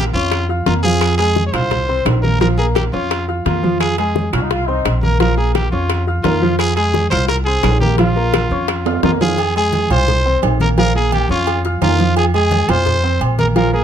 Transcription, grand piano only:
0.15 0.43 C#4 medium
0.15 0.43 C#5 medium
0.15 0.44 C#6 medium
0.49 0.64 F4 medium
0.49 0.64 F5 medium
0.49 0.64 F6 medium
0.67 0.81 A#3 medium
0.67 0.81 A#4 medium
0.67 0.81 A#5 medium
0.84 1.13 F3 medium
0.84 1.13 F4 medium
0.84 1.13 F5 medium
1.19 1.48 G#3 medium
1.19 1.48 G#4 medium
1.19 1.48 G#5 medium
1.54 1.82 F4 medium
1.54 1.83 F5 medium
1.54 1.83 F6 medium
1.89 2.17 C4 medium
1.89 2.17 C5 medium
1.89 2.18 C6 medium
2.24 2.38 A#3 medium
2.24 2.38 A#4 medium
2.24 2.38 A#5 medium
2.41 2.55 F3 medium
2.41 2.55 F4 medium
2.41 2.56 F5 medium
2.59 2.87 A#3 medium
2.59 2.87 A#4 medium
2.59 2.87 A#5 medium
2.93 3.22 C#4 medium
2.93 3.22 C#5 medium
2.93 3.22 C#6 medium
3.28 3.42 F4 medium
3.28 3.43 F5 medium
3.28 3.43 F6 medium
3.46 3.60 A#3 medium
3.46 3.60 A#4 medium
3.46 3.60 A#5 medium
3.63 3.92 F3 medium
3.63 3.92 F4 medium
3.63 3.92 F5 medium
3.98 4.27 G#3 medium
3.98 4.27 G#4 medium
3.98 4.27 G#5 medium
4.33 4.61 F4 medium
4.33 4.62 F5 medium
4.33 4.62 F6 medium
4.68 4.96 C4 medium
4.68 4.97 C5 medium
4.68 4.97 C6 medium
5.03 5.17 A#3 medium
5.03 5.17 A#4 medium
5.03 5.18 A#5 medium
5.20 5.35 F3 medium
5.20 5.35 F4 medium
5.20 5.35 F5 medium
5.37 5.66 A#3 medium
5.37 5.66 A#4 medium
5.37 5.66 A#5 medium
5.73 6.01 C#4 medium
5.73 6.01 C#5 medium
5.73 6.01 C#6 medium
6.07 6.22 F4 medium
6.07 6.22 F5 medium
6.07 6.22 F6 medium
6.25 6.39 A#3 medium
6.25 6.39 A#4 medium
6.25 6.39 A#5 medium
6.42 6.71 F3 medium
6.42 6.71 F4 medium
6.42 6.71 F5 medium
6.77 7.06 G#3 medium
6.77 7.06 G#4 medium
6.77 7.06 G#5 medium
7.12 7.40 F4 medium
7.12 7.41 F5 medium
7.12 7.41 F6 medium
7.47 7.75 C4 medium
7.47 7.75 C5 medium
7.47 7.76 C6 medium
7.81 7.96 A#3 medium
7.81 7.96 A#4 medium
7.81 7.96 A#5 medium
7.99 8.13 F3 medium
7.99 8.13 F4 medium
7.99 8.14 F5 medium
8.16 8.45 A#3 medium
8.16 8.45 A#4 medium
8.16 8.45 A#5 medium
8.51 8.80 C#4 medium
8.51 8.80 C#5 medium
8.51 8.80 C#6 medium
8.86 9.00 F4 medium
8.86 9.00 F5 medium
8.86 9.01 F6 medium
9.04 9.18 A#3 medium
9.04 9.18 A#4 medium
9.04 9.18 A#5 medium
9.21 9.35 F3 medium
9.21 9.36 F4 medium
9.21 9.36 F5 medium
9.56 9.84 G#3 medium
9.56 9.85 G#4 medium
9.56 9.85 G#5 medium
9.91 10.19 F4 medium
9.91 10.19 F5 medium
9.91 10.19 F6 medium
10.25 10.54 C4 medium
10.25 10.54 C5 medium
10.25 10.54 C6 medium
10.61 10.75 A#3 medium
10.61 10.75 A#4 medium
10.61 10.75 A#5 medium
10.78 10.92 F3 medium
10.78 10.92 F4 medium
10.78 10.92 F5 medium
10.95 11.24 A#3 medium
10.95 11.24 A#4 medium
10.95 11.24 A#5 medium
11.30 11.59 C#4 medium
11.30 11.59 C#5 medium
11.30 11.59 C#6 medium
11.65 11.79 F4 medium
11.65 11.79 F5 medium
11.65 11.80 F6 medium
11.82 11.96 A#3 medium
11.82 11.96 A#4 medium
11.82 11.96 A#5 medium
11.99 12.28 F3 medium
11.99 12.28 F4 medium
11.99 12.28 F5 medium
12.34 12.62 G#3 medium
12.34 12.63 G#4 medium
12.34 12.63 G#5 medium
12.69 12.97 F4 medium
12.69 12.98 F5 medium
12.69 12.98 F6 medium
13.03 13.32 C4 medium
13.03 13.32 C5 medium
13.03 13.32 C6 medium
13.38 13.53 A#3 medium
13.38 13.53 A#4 medium
13.38 13.53 A#5 medium
13.56 13.70 F3 medium
13.56 13.70 F4 medium
13.56 13.70 F5 loud
13.73 13.83 A#3 medium
13.73 13.83 A#4 medium
13.73 13.83 A#5 medium

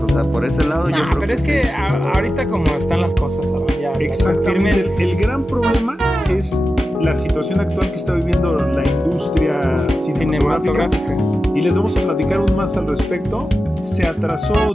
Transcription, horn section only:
5.62 5.70 C#4 medium
5.62 5.70 E4 medium
5.62 5.70 A#4 medium
5.99 6.34 E4 loud
5.99 6.34 F#4 loud
5.99 6.34 A#4 loud
14.54 14.63 F#4 medium
14.54 14.63 G#4 medium
14.54 14.63 C#5 loud

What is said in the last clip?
O sea, por ese lado yo creo pero es que ahorita como están las cosas, Aaron, ya. Exactamente. El, el, gran problema es la situación actual que está viviendo la industria cinematográfica. Y les vamos a platicar un más al respecto. Se atrasó